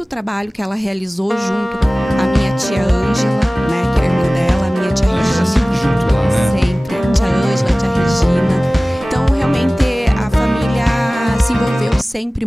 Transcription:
1.30 A#3
1.81 C2 C3 C4 D#4 A#4, muted clean electric guitar stroke, kick, closed hi-hat
1.85 C4
1.96 A#3 D#4 G4
2.08 C2 A#3 D#4 G4, closed hi-hat
2.23 closed hi-hat
2.35 C3, kick, snare, clap
2.49 muted clean electric guitar stroke
2.62 G3 A#3 D#4 G4, closed hi-hat
2.76 C2, muted clean electric guitar stroke, closed hi-hat
2.88 A#3, muted clean electric guitar stroke, kick, closed hi-hat
3.02 C2 A#3 D#4 G4
3.14 C3 A#3 C4 D#4 G4, closed hi-hat
3.29 muted clean electric guitar stroke, closed hi-hat
3.41 A#3, muted clean electric guitar stroke, kick, snare, clap
3.55 C2 A#3 D#4 G4, closed hi-hat
3.69 closed hi-hat
3.83 C2, muted clean electric guitar stroke, closed hi-hat
3.94 F1 F3 D#4 G4 A4, muted clean electric guitar stroke, kick, closed hi-hat
3.99 C4
4.09 A3 D#4 G4, closed hi-hat
4.22 F1 A3 D#4 G4, closed hi-hat
4.37 closed hi-hat
4.49 F2, kick, snare, clap
4.63 muted clean electric guitar stroke
4.74 A3 D#4 G4, closed hi-hat
4.79 G3
4.89 C2, muted clean electric guitar stroke, closed hi-hat
5.01 muted clean electric guitar stroke, kick, closed hi-hat
5.06 A3
5.16 F1 A3 D#4 G4
5.29 F2 A3 D#4 G4, closed hi-hat
5.33 A3
5.44 muted clean electric guitar stroke, closed hi-hat
5.56 C2 A#3, kick, snare, clap
5.70 muted clean electric guitar stroke
5.82 A#1 A3 D#4 G4, closed hi-hat
5.97 muted clean electric guitar stroke, closed hi-hat
6.07 C2 C3 C4 D#4 A#4, muted clean electric guitar stroke, kick, closed hi-hat
6.13 C4
6.23 A#3 D#4 G4
6.35 C2 A#3 D#4 G4, closed hi-hat
6.50 muted clean electric guitar stroke, closed hi-hat
6.62 C3, kick, snare, clap
6.76 muted clean electric guitar stroke
6.89 G3 A#3 D#4 G4, closed hi-hat
7.02 C2, muted clean electric guitar stroke, closed hi-hat
7.15 A#3, muted clean electric guitar stroke, kick, closed hi-hat
7.30 C2 A#3 D#4 G4
7.42 C3 A#3 C4 D#4 G4, closed hi-hat
7.57 closed hi-hat
7.69 C2, kick, snare, clap
7.73 A#3
7.83 muted clean electric guitar stroke
7.95 G1 A#3 D#4 G4, closed hi-hat
8.10 muted clean electric guitar stroke, closed hi-hat
8.20 F1 F3 D#4 G4 A4, muted clean electric guitar stroke, kick, closed hi-hat
8.24 C4
8.35 A3 D#4 G4
8.48 F1 A3 D#4 G4, closed hi-hat
8.62 muted clean electric guitar stroke, closed hi-hat
8.74 F2, kick, snare, clap
8.87 muted clean electric guitar stroke, closed hi-hat
9.00 A3 D#4 G4, closed hi-hat
9.14 F1, muted clean electric guitar stroke, closed hi-hat
9.26 muted clean electric guitar stroke, kick, closed hi-hat
9.30 G3
9.40 F1 A3 D#4 G4
9.54 F2 A3 D#4 G4, closed hi-hat
9.69 closed hi-hat
9.81 kick, snare, clap
9.94 muted clean electric guitar stroke, closed hi-hat
10.07 C2 A3 D#4 G4, kick, closed hi-hat
10.20 muted clean electric guitar stroke, closed hi-hat
10.31 C2 C3 C4 D#4 A#4 C5 A#5 D#6, muted clean electric guitar stroke, kick, closed hi-hat
10.36 D#4
10.46 A#3 D#4 G4
10.59 C2 A#3 D#4 G4, closed hi-hat
10.63 C4
10.74 closed hi-hat
10.86 C3 C4, kick, snare, clap
11.00 muted clean electric guitar stroke
11.12 A#3 D#4 G4, closed hi-hat
11.17 A#3
11.27 C2, muted clean electric guitar stroke, closed hi-hat
11.39 muted clean electric guitar stroke, kick, closed hi-hat
11.53 C2 A#3 D#4 G4, closed hi-hat
11.66 C3 A#3 D#4 G4, closed hi-hat
11.80 muted clean electric guitar stroke, closed hi-hat
11.91 C2 C3 C4 D#4 A#4, kick, snare, clap

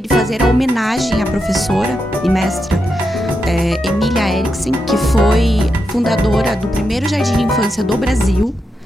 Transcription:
0.10 B1 F#4 A4 B4, low bongo, high conga, high timbale, claves, maracas
0.39 B1 F#4 A4 B4, low bongo, high conga, high timbale, claves, maracas
0.68 high bongo, high conga, high timbale, claves, maracas
0.83 F#5, high conga, maracas
0.97 E5, high bongo, high conga, high timbale, low timbale, maracas
1.11 E2 F#3 G#3 D#4 D5, high bongo, high conga, low conga, high timbale, claves, maracas
1.26 D#5, high bongo, high conga, low conga, high timbale, maracas
1.41 E5, high bongo, high conga, maracas
1.55 G#1 F#5, high bongo, low bongo, high conga, high timbale, low timbale, claves, maracas
1.69 G#5, high bongo, high conga, maracas
1.83 F#3 B3 D4 F#5, high bongo, high conga, high timbale, claves, maracas
1.99 B4, high conga, maracas
2.13 D5, high bongo, high conga, high timbale, low timbale, maracas
2.27 C#2 F#5, high bongo, high conga, maracas
2.38 F3 E5, high conga, high timbale, claves
2.42 B3 D4 F5, high bongo, maracas
2.56 D5, high bongo, high conga, maracas
2.70 F#2 F5, high bongo, low bongo, high conga, high timbale, low timbale, maracas
2.81 F#5
2.86 high bongo, high conga, maracas
2.90 F5
2.99 E5, high bongo, high conga, high timbale, claves, maracas
3.14 G#3 A3 B3 E4, high conga, maracas
3.29 high bongo, high conga, high timbale, low timbale, maracas
3.43 C#2, high bongo, high conga, low conga, high timbale, claves, maracas
3.58 high bongo, high conga, high timbale, maracas
3.71 D#5, high bongo, high conga, maracas
3.86 D2 C#5, high bongo, low bongo, high conga, high timbale, low timbale, claves, maracas
4.01 B4, high bongo, high conga, maracas
4.14 F3 C4 E4 C5, high bongo, high conga, high timbale, claves, maracas
4.30 A4, high conga, maracas
4.45 high bongo, high conga, high timbale, low timbale, maracas
4.59 C#2, high bongo, high conga, maracas
4.73 F3 B3 D#4, high bongo, high conga, high timbale, claves, maracas
4.88 C#4 F4 G#4 C#5, high bongo, high conga, high timbale, maracas
5.02 C2, high bongo, low bongo, high conga, high timbale, maracas
5.16 F4 B4 C#5 F5, high bongo, high conga, low timbale, maracas
5.31 E3 B3 D4, high bongo, high conga, high timbale, claves, maracas
5.45 high conga, maracas
5.59 high bongo, high conga, high timbale, low timbale, maracas
5.74 G2, high bongo, high conga, low conga, high timbale, claves, maracas
5.89 high bongo, high conga, high timbale, maracas
6.04 E3 B3 D4 E4 B4 C5 E5, high bongo, high conga, maracas
6.17 B1, high bongo, low bongo, high conga, high timbale, low timbale, claves, maracas
6.32 G4 C5 E5 G5, high bongo, high conga, maracas
6.46 high bongo, high conga, high timbale, claves, maracas
6.60 G3 A3 D#4, high conga, maracas
6.74 high bongo, high conga, high timbale, low timbale, maracas
6.89 G2, high bongo, high conga, maracas
7.04 high bongo, high conga, high timbale, claves, maracas
7.19 G4 D5 D#5 G5, high bongo, high conga, maracas
7.33 E2, high bongo, low bongo, high conga, high timbale, low timbale, maracas
7.48 B4 D#5 G5 B5, high bongo, high conga, maracas
7.63 high bongo, high conga, high timbale, claves, maracas
7.77 F#3 G#3 D#4, high conga, maracas
7.91 high bongo, high conga, high timbale, low timbale, maracas
8.05 B1, high bongo, high conga, low conga, high timbale, claves, maracas
8.20 high bongo, high conga, low conga, high timbale, maracas
8.34 F#3 G#3 D#4, high bongo, high conga, maracas

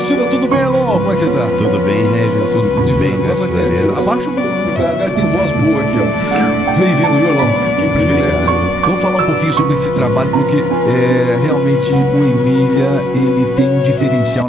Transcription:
Already playing: B1 F#2 F#3 B3 D4 F#4 B4 D5 B5 D6
0.17 B3 F#4 D5
0.51 C#2 F3 C#4 F4 B4 C#6
0.89 G#2
1.26 B3 F4 C#5
1.64 B3 F4 C#5
2.02 B3
2.40 B3 F4 C#5
2.77 C#2 F#3 F#4 B4 B5
3.18 C#3
3.59 B3 F#4 C#5
3.97 B3 F#4 B4 C#5
4.37 B3 D5
4.76 B3 F#4 C#5 E5
5.15 D2 A3 D4 E4 A4 D5 E5
5.55 A2
5.93 D4 E4 A4
6.31 D4 E4 A4 F#5
6.67 D4 G5
7.03 D4 E4 A4 A5
7.39 B1 F#3 F#4 B4 B5
7.78 F#2
8.14 D4 F#4 B4
8.48 D4 F#4 B4 C#6
8.83 D4 D6
9.19 D4 F#4 E6
9.23 B4
9.57 C#2 F3 C#4 F4 B4 C#6
9.96 G#2
10.33 C#4 F4 B4 A#5
10.71 C#4 F4 B4 G#5
11.10 C#4
11.51 C#4 F4 B4
11.90 C#2 F#3 F#4 B4 F#5
12.34 C#3
12.75 C#4 F#4 B4
13.16 C#4 F#4 B4
13.57 C#4 C#5
14.00 C#4 F#4 B4 E5

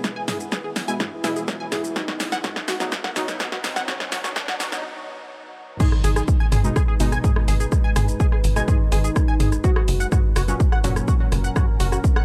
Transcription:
Already playing: B2 E3 G#3 B3 E4 G#4, riser
0.04 kick, snare, shaker
0.16 G#5
0.28 G#4, snare, mid tom, open hi-hat, shaker
0.40 shaker
0.52 G#4, kick, snare, shaker
0.64 G#4
0.76 snare, open hi-hat, shaker
0.88 B2 G#3 E4 G#5, shaker
1.00 E4 G#4, kick, snare, mid tom, shaker
1.24 B2 G#3 E4 G#4, snare, open hi-hat, shaker
1.36 G#4, shaker
1.48 kick, snare, shaker
1.60 G#5
1.72 G#4, snare, mid tom, open hi-hat, shaker
1.84 shaker
1.96 B2 F#3 D#4 F#4, kick, snare, shaker
2.08 F#4, snare
2.20 snare, open hi-hat, shaker
2.32 F#5, snare, shaker
2.44 F#4, kick, snare, mid tom, shaker
2.56 snare
2.68 F#4, snare, open hi-hat, shaker
2.80 B2 F#3 D#4 F#4, snare, shaker
2.92 kick, snare, shaker
3.04 F#5, snare
3.16 B2 F#3 D#4 F#4, snare, mid tom, open hi-hat, shaker
3.28 snare, shaker
3.40 F#4, kick, snare, shaker
3.52 F#4, snare
3.64 snare, open hi-hat, shaker
3.76 F#5, snare, shaker
3.88 F#4, kick, snare, mid tom, shaker
4.00 snare
4.12 F#4, snare, open hi-hat, shaker
4.24 F#4, snare, shaker
4.36 kick, snare, shaker
4.48 F#5, snare
4.60 F#4, snare, mid tom, open hi-hat, shaker
4.72 B2 F#3 D#4, snare, shaker
5.80 G#3 D#4 G#4 B4 G#5, kick, mid tom, crash, shaker
5.92 cross-stick
6.04 G#1 G#4 G#5, open hi-hat, shaker
6.16 G#4 G#5, cross-stick, shaker
6.28 kick, shaker
6.40 G#5 G#6
6.52 G#1 G#4 G#5, cross-stick, mid tom, open hi-hat, shaker
6.64 B2 G#3 D#4, shaker
6.76 G#4 G#5, kick, cross-stick, shaker
6.88 G#4 G#5
7.00 G#1 B2 G#3 D#4, open hi-hat, shaker
7.12 G#5 G#6, cross-stick, shaker
7.24 G#4 G#5, kick, mid tom, shaker
7.36 cross-stick
7.48 G#1 G#4 G#5, open hi-hat, shaker
7.60 G#4 G#5, shaker
7.72 kick, cross-stick, shaker
7.84 G#5 G#6
7.96 G#1 G#4 G#5, cross-stick, mid tom, open hi-hat, shaker
8.08 shaker
8.20 G#4 G#5, kick, shaker
8.32 G#4 G#5, cross-stick
8.44 G#1, open hi-hat, shaker
8.56 B2 G#3 D#4 G#5 G#6, cross-stick, shaker
8.68 D#4 G#4 G#5, kick, mid tom, shaker
8.92 G#1 G#4 G#5, cross-stick, open hi-hat, shaker
9.04 G#4 G#5, shaker
9.16 kick, cross-stick, shaker
9.28 G#5 G#6
9.40 G#1 G#4 G#5, mid tom, open hi-hat, shaker
9.52 cross-stick, shaker
9.64 C#4 F#4 A#4 F#5, kick, shaker
9.76 F#4 F#5, cross-stick
9.88 F#1, open hi-hat, shaker
10.00 F#5 F#6, shaker
10.12 F#4 F#5, kick, cross-stick, mid tom, shaker
10.36 F#1 F#4 F#5, cross-stick, open hi-hat, shaker
10.48 A#2 F#3 C#4 F#4 F#5, shaker
10.60 kick, shaker
10.72 F#5 F#6, cross-stick
10.84 F#1 A#2 F#3 C#4 F#4 F#5, mid tom, open hi-hat, shaker
10.96 cross-stick, shaker
11.08 F#4 F#5, kick, shaker
11.20 F#4 F#5
11.32 F#1, cross-stick, open hi-hat, shaker
11.44 F#5 F#6, shaker
11.56 E4 F#4 F#5, kick, cross-stick, mid tom, shaker
11.80 F#1 F#4 F#5, open hi-hat, shaker
11.92 F#4 F#5, cross-stick, shaker
12.04 kick, shaker
12.16 F#5 F#6, cross-stick

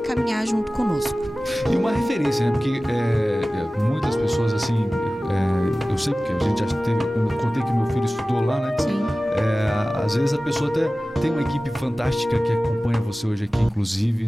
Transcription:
Already playing: C4 D#4 F4 G#4 A#4
0.17 A#4, cajon bass
0.47 G#4, cajon slap
0.76 cajon slap
1.06 cajon slap
1.35 C5, cajon slap
1.65 C4 D#4 F4 G#4 A#4, cajon bass
1.95 cajon bass
2.25 G#4, cajon slap
2.54 cajon bass
2.84 G#4, cajon bass
3.14 cajon bass
3.43 cajon slap
3.73 C5, cajon slap
4.03 A#3 D#4 F4 G4 A#4, cajon bass
4.33 cajon bass
4.63 cajon slap
4.92 A#4, cajon bass
5.22 G4, cajon slap
5.52 cajon slap
5.81 cajon slap
6.11 C5, cajon slap
6.41 A#3 D#4 F4 G4 A#4, cajon bass
6.70 cajon bass
7.00 cajon slap
7.30 A#4, cajon bass
7.59 G4, cajon slap
7.89 cajon bass
8.19 cajon slap
8.49 D#5, cajon slap
8.78 A#3 D4 F4 A#4 D5, cajon bass
9.08 cajon bass
9.38 cajon slap
9.67 D5, cajon bass
9.97 A#4, cajon slap
10.27 cajon slap
10.56 cajon slap
10.86 C5, cajon slap
11.16 A#3 D4 F4 A#4, cajon bass
11.46 cajon bass
11.75 cajon slap
12.05 A#4, cajon bass
12.35 cajon bass
12.64 cajon bass
12.94 cajon slap
13.24 cajon slap
13.53 A#1 A#3 D4 F4 A#4, cajon bass

